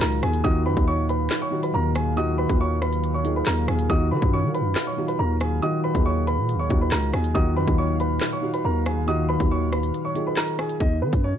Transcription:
Already playing: ambient pad A#2 D#3 F#3 F5, felt piano D#3 D#4 F4 F#4 G#4
0.01 808-style bass C#2, grand piano A#4 A#5, snare, clap
0.12 closed hi-hat
0.23 808-style bass D#2, grand piano G#4 G#5, cross-stick, open hi-hat
0.34 closed hi-hat
0.43 808-style bass D#2, felt piano D#3 D#4 F4 F#4, grand piano D#5 D#6, kick, closed hi-hat
0.66 808-style bass F#2, grand piano B4 B5
0.76 808-style bass D#2, felt piano D#3 D#4 F4 F#4, kick, closed hi-hat
0.88 grand piano C#5 C#6
1.09 grand piano B4 B5, closed hi-hat
1.31 snare, clap, closed hi-hat
1.42 grand piano C#5 C#6
1.50 felt piano D#3 D#4 F4 F#4
1.63 grand piano B4 B5, closed hi-hat
1.74 808-style bass D#2, grand piano A#4 A#5
1.95 grand piano G#4 G#5, cross-stick, closed hi-hat
2.16 felt piano D#3 D#4 F4 F#4, grand piano D#5 D#6, closed hi-hat
2.38 grand piano B4 B5
2.48 808-style bass D#2, felt piano D#3 D#4 F4 F#4, kick, closed hi-hat
2.61 grand piano C#5 C#6
2.82 grand piano B4 B5, cross-stick, closed hi-hat
2.93 closed hi-hat
3.04 closed hi-hat
3.14 grand piano C#5 C#6
3.24 felt piano D#3 D#4 F4 G#4, closed hi-hat
3.36 grand piano B4 B5
3.46 808-style bass D#2, grand piano A#4 A#5, snare, clap
3.57 closed hi-hat
3.68 808-style bass D#2, grand piano G#4 G#5, cross-stick
3.79 closed hi-hat
3.89 808-style bass D#2, felt piano D#3 D#4 F4 F#4, grand piano D#5 D#6, kick, closed hi-hat
4.11 808-style bass D#3, grand piano B4 B5
4.21 808-style bass F#2, felt piano D#3 D#4 F4 F#4, kick, closed hi-hat
4.33 grand piano C#5 C#6
4.44 808-style bass D#3
4.54 grand piano B4 B5, closed hi-hat
4.60 808-style bass F#2
4.76 snare, clap, closed hi-hat
4.87 grand piano C#5 C#6
4.97 felt piano D#3 D#4 F4 F#4
5.08 grand piano B4 B5, closed hi-hat
5.19 808-style bass D#2, grand piano A#4 A#5
5.41 grand piano G#4 G#5, cross-stick, closed hi-hat
5.62 felt piano D#3 D#4 F4 F#4, grand piano D#5 D#6, closed hi-hat
5.84 grand piano B4 B5
5.94 808-style bass D#2, felt piano D#3 D#4 F4 G#4, kick, closed hi-hat
6.06 grand piano C#5 C#6
6.27 grand piano B4 B5, closed hi-hat
6.38 808-style bass A#2
6.49 closed hi-hat
6.54 808-style bass D#2
6.59 grand piano C#5 C#6
6.69 808-style bass D#2, felt piano D#3 D#4 F4 F#4, kick, closed hi-hat
6.81 grand piano B4 B5
6.92 808-style bass C#2, grand piano A#4 A#5, snare, clap
7.03 closed hi-hat
7.13 808-style bass D#2, grand piano G#4 G#5, cross-stick, open hi-hat
7.24 closed hi-hat
7.34 808-style bass D#2, ambient pad A#2 D#3 F#3 F5, felt piano D#3 D#4 F4 F#4, grand piano D#5 D#6, kick, closed hi-hat
7.56 808-style bass F#2, grand piano B4 B5
7.67 808-style bass D#2, felt piano D#3 D#4 F4 F#4, kick, closed hi-hat
7.78 grand piano C#5 C#6
8.00 grand piano B4 B5, closed hi-hat
8.21 snare, clap, closed hi-hat
8.33 grand piano C#5 C#6
8.41 felt piano D#3 D#4 F4 F#4
8.54 grand piano B4 B5, closed hi-hat
8.65 808-style bass D#2, grand piano A#4 A#5
8.86 grand piano G#4 G#5, cross-stick, closed hi-hat
9.07 felt piano D#3 D#4 F4 F#4, grand piano D#5 D#6, closed hi-hat
9.29 grand piano B4 B5
9.39 808-style bass D#2, felt piano D#3 D#4 F4 F#4, kick, closed hi-hat
9.51 grand piano C#5 C#6
9.72 grand piano B4 B5, cross-stick, closed hi-hat
9.83 closed hi-hat
9.94 closed hi-hat
10.05 grand piano C#5 C#6
10.14 felt piano D#3 D#4 F4 G#4, closed hi-hat
10.27 grand piano B4 B5
10.37 grand piano A#4 A#5, snare, clap
10.48 closed hi-hat
10.59 grand piano G#4 G#5, cross-stick
10.69 closed hi-hat
10.80 808-style bass D#2, grand piano D#4 D#5, kick, closed hi-hat
11.02 808-style bass D#3, grand piano B3 B4
11.13 808-style bass F#2, kick, closed hi-hat
11.24 grand piano C#4 C#5
11.34 808-style bass D#3

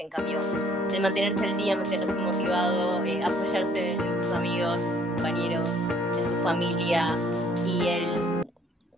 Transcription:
0.18 grand piano G3 A#3 D#4 A#4, analog synth pad G3 D#4 A#4
0.42 open hi-hat
0.53 grand piano G3 A#3 D#4 A#4
0.90 open hi-hat
1.36 grand piano G3 A#3 D#4 A#4, open hi-hat
1.85 open hi-hat
2.08 grand piano G3 A#3 D#4 A#4
2.33 open hi-hat
2.43 grand piano G3 A#3 D#4 A#4
2.80 open hi-hat
3.27 grand piano G3 A#3 D#4 A#4, open hi-hat
3.52 open hi-hat
3.75 open hi-hat
3.99 grand piano A#2 F3 A#3 D4 A#4, analog synth pad F3 D4 A#4
4.23 open hi-hat
4.34 grand piano A#2 F3 A#3 D4 A#4
4.71 open hi-hat
5.17 grand piano A#2 F3 A#3 D4 A#4, open hi-hat
5.66 open hi-hat
5.89 grand piano A#2 F3 A#3 D4 A#4
6.13 open hi-hat
6.24 grand piano A#2 F3 A#3 D4 A#4
6.61 open hi-hat
7.07 grand piano A#2 F3 A#3 D4 A#4, open hi-hat
7.33 open hi-hat
7.56 open hi-hat
7.79 grand piano F3 G#3 C4 G#4, analog synth pad C4 G#4
8.04 open hi-hat
8.15 grand piano F3 G#3 C4 G#4

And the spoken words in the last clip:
En cambio, el mantenerse al día, mantenerse motivado, eh, apoyarse en, tus amigos, en tus compañeros, en tu familia y el,